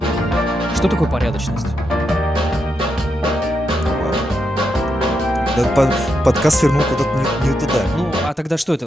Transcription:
0.00 0.10 D2 loud
0.00 0.30 D3 medium
0.00 0.30 F3 medium
0.00 0.30 G#3 medium
0.00 0.17 A#3 medium
0.00 0.30 A#3 medium
0.00 0.17 D4 medium
0.00 0.17 F4 medium
0.00 0.30 F4 medium
0.00 0.32 F4 medium
0.00 0.17 D5 loud
0.00 snare medium
0.13 0.29 A1 loud
0.13 floor tom loud
0.13 tambourine medium
0.31 0.70 A#1 loud
0.31 0.98 A#2 medium
0.31 2.07 D3 medium
0.31 0.99 F3 medium
0.31 2.07 F3 medium
0.31 0.87 A#3 medium
0.31 0.99 A#3 medium
0.31 2.07 A#3 medium
0.31 0.87 D4 medium
0.31 0.99 D4 medium
0.31 2.07 D4 medium
0.31 0.87 F4 medium
0.31 0.38 C5 medium
0.31 kick loud
0.31 snare soft
0.36 0.90 D5 medium
0.46 snare medium
0.59 snare medium
0.68 snare medium
0.76 1.14 D2 medium
0.76 kick medium
0.76 high tom medium
0.90 high tom medium
1.03 high tom medium
1.12 mid tom medium
1.21 1.43 C2 medium
1.21 kick loud
1.21 mid tom medium
1.34 mid tom medium
1.47 1.62 A#1 loud
1.47 mid tom medium
1.56 mid tom medium
1.64 2.02 D2 medium
1.64 mid tom medium
1.78 floor tom medium
1.90 2.01 A#3 medium
1.90 2.02 D4 medium
1.90 2.02 F4 medium
1.90 2.01 D5 medium
1.90 floor tom loud
2.00 floor tom medium
2.08 2.46 D#2 loud
2.08 2.76 D#3 medium
2.08 2.65 A#3 medium
2.08 3.83 A#3 medium
2.08 2.65 D#4 medium
2.08 3.83 D#4 medium
2.08 2.15 F#4 medium
2.08 3.83 G4 medium
2.08 2.65 D5 medium
2.08 kick loud
2.08 closed hi-hat medium
2.14 2.67 G4 medium
2.35 snare loud
2.35 closed hi-hat medium
2.52 2.75 D2 loud
2.52 kick medium
2.52 closed hi-hat medium
2.79 2.95 C2 medium
2.79 2.88 G#4 medium
2.79 snare loud
2.79 closed hi-hat medium
2.89 2.97 A#4 medium
2.97 3.35 D2 medium
2.97 3.39 A#4 medium
2.97 kick loud
2.97 closed hi-hat loud
3.23 3.63 A#3 medium
3.23 3.63 D#4 medium
3.23 3.41 D#4 medium
3.23 3.63 G4 medium
3.23 3.41 C5 medium
3.23 3.63 D#5 medium
3.23 snare loud
3.23 closed hi-hat medium
3.42 3.65 A#1 medium
3.42 3.67 D4 medium
3.42 3.67 A#4 medium
3.42 3.54 D5 medium
3.42 closed hi-hat medium
3.68 3.88 D#2 medium
3.68 4.11 A#3 medium
3.68 4.11 G4 medium
3.68 4.32 D#5 medium
3.68 snare loud
3.68 closed hi-hat medium
3.85 4.24 C2 loud
3.85 4.53 C3 medium
3.85 4.73 D#3 medium
3.85 4.73 A#3 medium
3.85 4.42 A#3 medium
3.85 4.73 C4 medium
3.85 3.92 D4 soft
3.85 4.42 G4 medium
3.85 4.73 G4 medium
3.85 4.42 C5 medium
3.85 kick medium
3.85 closed hi-hat medium
3.91 4.45 D#4 medium
4.12 snare loud
4.12 closed hi-hat medium
4.30 4.68 G1 medium
4.30 4.57 C5 medium
4.30 kick medium
4.30 closed hi-hat medium
4.56 4.77 C5 medium
4.56 snare loud
4.56 closed hi-hat medium
4.74 5.13 C2 loud
4.74 5.42 C3 medium
4.74 5.62 E3 medium
4.74 4.96 A#3 medium
4.74 5.62 A#3 medium
4.74 5.62 C4 medium
4.74 4.96 E4 medium
4.74 4.96 G4 medium
4.74 5.62 G4 medium
4.74 5.19 A#4 medium
4.74 4.96 C5 medium
4.74 kick loud
4.74 closed hi-hat medium
5.00 5.41 A#3 medium
5.00 5.41 E4 medium
5.00 5.41 G4 medium
5.00 5.41 C5 medium
5.00 snare loud
5.00 closed hi-hat medium
5.19 5.57 B1 medium
5.19 5.65 G5 medium
5.19 closed hi-hat medium
5.46 snare loud
5.46 closed hi-hat medium
5.63 6.02 C2 loud
5.63 6.31 C3 medium
5.63 7.38 F3 medium
5.63 6.20 G#3 medium
5.63 7.38 C4 medium
5.63 6.20 D#4 medium
5.63 7.38 D#4 medium
5.63 6.20 F4 medium
5.63 7.38 G#4 medium
5.63 6.20 C5 medium
5.63 6.08 F5 loud
5.63 kick medium
5.63 closed hi-hat medium
5.90 snare loud
5.90 closed hi-hat medium
6.08 6.30 D#2 medium
6.08 6.49 D#5 medium
6.08 kick medium
6.08 closed hi-hat medium
6.34 6.50 G#1 medium
6.34 snare loud
6.34 closed hi-hat medium
6.52 6.91 C2 medium
6.52 6.94 C5 medium
6.52 kick loud
6.52 closed hi-hat medium
6.79 7.19 G#3 medium
6.79 7.19 D#4 medium
6.79 7.19 F4 medium
6.79 7.19 C5 medium
6.79 snare loud
6.79 closed hi-hat medium
6.97 7.35 A1 medium
6.97 7.22 C5 medium
6.97 closed hi-hat medium
7.24 7.60 A#4 medium
7.24 snare loud
7.24 closed hi-hat medium
7.41 7.79 A#1 loud
7.41 8.08 A#2 medium
7.41 8.28 F3 medium
7.41 7.97 G#3 medium
7.41 8.28 A#3 medium
7.41 7.97 D4 medium
7.41 8.28 D4 medium
7.41 7.97 F4 medium
7.41 8.28 G#4 medium
7.41 7.97 A#4 medium
7.41 kick medium
7.41 closed hi-hat medium
7.68 snare loud
7.68 closed hi-hat medium
7.86 8.08 G#1 medium
7.86 8.29 D5 medium
7.86 kick medium
7.86 closed hi-hat medium
8.12 8.28 F1 medium
8.12 snare loud
8.12 closed hi-hat medium

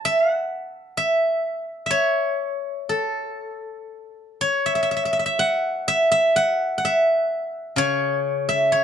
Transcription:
0.00 1.02 A5 loud
0.05 0.31 E5 loud
0.31 1.65 F#5 loud
0.97 1.86 E5 medium
1.86 3.58 E5 medium
1.91 3.81 C#5 medium
2.89 5.09 A4 medium
4.41 6.32 C#5 medium
4.66 4.75 E5 medium
4.75 4.82 E5 medium
4.83 4.91 E5 medium
4.91 4.96 E5 medium
4.97 5.05 E5 medium
5.05 5.12 E5 soft
5.13 5.19 E5 medium
5.19 5.25 E5 medium
5.26 5.87 E5 medium
5.39 6.36 F#5 medium
5.88 6.11 E5 loud
6.12 6.84 E5 medium
6.36 6.77 F#5 loud
6.78 8.38 F#5 medium
6.85 8.48 E5 medium
7.76 8.84 C#3 medium
7.76 8.72 C#5 loud
8.49 8.84 E5 medium
8.72 8.84 C#5 medium

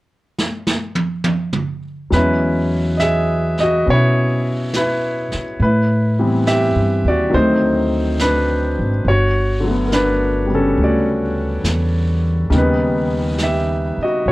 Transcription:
0.39 snare soft
0.67 snare medium
0.95 high tom medium
1.24 high tom medium
1.52 mid tom medium
2.10 3.82 E2 medium
2.10 5.59 F#3 soft
2.10 5.59 G#3 soft
2.10 3.84 B3 soft
2.10 2.98 B4 medium
2.10 brush sweep soft
2.10 snare soft
2.15 3.85 C#4 soft
2.15 2.93 E4 medium
2.97 3.01 D#5 soft
2.97 3.61 E5 medium
2.97 snare soft
2.97 hi-hat pedal soft
3.02 3.56 G#4 medium
3.57 3.85 D#5 medium
3.57 snare soft
3.63 3.86 F#4 medium
3.86 5.29 B2 medium
3.86 5.59 B3 soft
3.86 5.60 C#4 soft
3.86 5.61 D#5 soft
3.86 brush sweep soft
3.90 4.72 E4 medium
3.90 4.78 C#5 medium
4.73 5.44 B4 medium
4.73 snare soft
4.73 hi-hat pedal medium
4.78 5.45 E4 medium
5.32 muted upright bass stroke soft
5.32 snare soft
5.60 6.72 A2 medium
5.60 6.51 B4 medium
5.60 brush sweep soft
5.65 6.45 E4 medium
6.20 7.33 E3 soft
6.20 7.33 G3 soft
6.20 7.34 B3 soft
6.20 7.34 C4 soft
6.47 7.03 G4 medium
6.47 7.08 E5 medium
6.47 snare soft
6.47 hi-hat pedal soft
6.76 7.02 G2 soft
7.05 7.31 D#2 medium
7.05 7.35 D5 medium
7.09 7.33 F#4 medium
7.30 8.75 D2 medium
7.30 9.04 D#3 soft
7.30 9.05 F#3 soft
7.30 9.06 A3 soft
7.34 9.07 C4 soft
7.34 8.16 D#4 medium
7.34 8.23 C5 medium
7.34 brush sweep soft
8.19 8.89 D4 medium
8.19 8.89 B4 medium
8.19 snare soft
8.19 hi-hat pedal medium
8.79 9.04 G#1 medium
9.05 10.74 G1 medium
9.05 9.85 C#5 medium
9.05 brush sweep soft
9.09 9.86 F#4 medium
9.60 12.50 D3 soft
9.60 12.52 F#3 soft
9.67 12.54 A3 soft
9.67 10.46 B3 soft
9.88 9.92 A#4 soft
9.92 10.48 D4 medium
9.92 10.48 B4 medium
9.92 snare soft
9.92 hi-hat pedal soft
10.46 12.48 C#3 soft
10.46 12.51 G3 soft
10.46 12.51 B3 soft
10.55 10.78 C#4 medium
10.55 10.81 A4 medium
10.78 11.61 D2 medium
10.78 brush sweep soft
10.83 12.24 F#4 medium
10.83 12.24 D5 medium
11.64 12.48 E2 medium
11.64 snare soft
11.64 hi-hat pedal medium
12.50 13.94 D#2 medium
12.50 14.32 C#3 soft
12.50 14.32 D#3 soft
12.50 14.32 G3 soft
12.50 brush sweep soft
12.50 snare soft
12.54 14.32 B3 medium
12.54 13.38 D#4 medium
12.54 13.44 B4 medium
13.38 snare soft
13.38 hi-hat pedal soft
13.43 13.98 G4 medium
13.43 14.03 E5 medium
13.97 muted upright bass stroke soft
14.03 14.27 F#4 medium
14.03 14.29 D#5 medium
14.26 14.32 B1 medium
14.26 14.32 C#5 medium
14.26 brush sweep soft

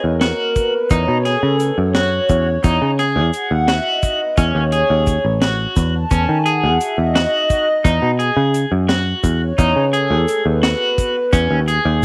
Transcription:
0.04 0.31 E2 medium
0.21 0.73 F#4 medium
0.21 snare medium
0.21 closed hi-hat medium
0.56 kick medium
0.56 closed hi-hat medium
0.56 shaker medium
0.90 1.04 E2 medium
0.90 1.17 D#4 medium
0.90 kick loud
0.90 closed hi-hat medium
0.90 shaker medium
1.08 1.35 B2 medium
1.25 1.77 G#4 medium
1.25 snare soft
1.25 closed hi-hat medium
1.43 1.70 C#3 medium
1.60 closed hi-hat medium
1.60 shaker medium
1.78 2.19 F#2 medium
1.95 2.47 F#4 medium
1.95 snare medium
1.95 closed hi-hat medium
2.29 2.57 E2 medium
2.29 kick medium
2.29 closed hi-hat medium
2.29 shaker medium
2.64 2.78 E2 medium
2.64 2.90 D#4 medium
2.64 kick loud
2.64 closed hi-hat medium
2.64 shaker medium
2.82 3.17 C#3 medium
2.99 3.51 G#4 medium
2.99 snare soft
2.99 closed hi-hat medium
3.16 3.30 E2 medium
3.33 closed hi-hat medium
3.33 shaker medium
3.51 3.78 D#2 medium
3.68 4.21 F#4 medium
3.68 snare medium
3.68 closed hi-hat medium
4.03 kick medium
4.03 closed hi-hat medium
4.03 shaker medium
4.37 4.51 E2 medium
4.37 4.64 C#4 medium
4.37 kick loud
4.37 closed hi-hat medium
4.37 shaker medium
4.55 4.82 D#2 medium
4.72 5.24 G#4 medium
4.72 closed hi-hat medium
4.90 5.17 D#2 medium
5.07 kick medium
5.07 closed hi-hat medium
5.07 shaker medium
5.25 5.65 A1 medium
5.42 5.94 F#4 medium
5.42 snare loud
5.42 closed hi-hat medium
5.42 shaker soft
5.76 6.04 E2 medium
5.76 kick medium
5.76 snare soft
5.76 closed hi-hat medium
5.76 shaker medium
6.11 6.25 E2 medium
6.11 6.37 C#4 medium
6.11 kick loud
6.11 closed hi-hat medium
6.11 shaker medium
6.29 6.65 D#3 medium
6.46 6.98 G#4 medium
6.46 closed hi-hat medium
6.64 6.77 E2 medium
6.81 closed hi-hat medium
6.81 shaker medium
6.98 7.25 E2 medium
7.15 7.67 F#4 medium
7.15 snare loud
7.15 closed hi-hat medium
7.50 kick medium
7.50 closed hi-hat medium
7.50 shaker medium
7.84 7.99 E2 medium
7.84 8.11 D#4 medium
7.84 kick loud
7.84 closed hi-hat medium
7.84 shaker medium
8.02 8.30 B2 medium
8.19 8.71 G#4 medium
8.19 closed hi-hat medium
8.37 8.64 C#3 medium
8.54 closed hi-hat medium
8.54 shaker medium
8.72 9.13 F#2 medium
8.88 9.41 F#4 medium
8.88 snare loud
8.88 closed hi-hat medium
9.24 9.51 E2 medium
9.24 kick medium
9.24 closed hi-hat medium
9.24 shaker medium
9.58 9.72 E2 loud
9.58 9.84 D#4 medium
9.58 kick loud
9.58 closed hi-hat medium
9.58 shaker medium
9.76 10.12 C#3 medium
9.93 10.46 G#4 medium
9.93 closed hi-hat medium
10.11 10.24 E2 medium
10.28 closed hi-hat medium
10.28 shaker medium
10.46 10.73 D#2 medium
10.63 11.16 F#4 medium
10.63 snare loud
10.63 closed hi-hat medium
10.98 kick medium
10.98 closed hi-hat medium
10.98 shaker medium
11.33 11.47 E2 loud
11.33 11.59 C#4 medium
11.33 kick loud
11.33 closed hi-hat medium
11.33 shaker medium
11.51 11.78 D#2 medium
11.68 12.05 G#4 medium
11.68 closed hi-hat medium
11.68 shaker soft
11.85 12.05 D#2 loud

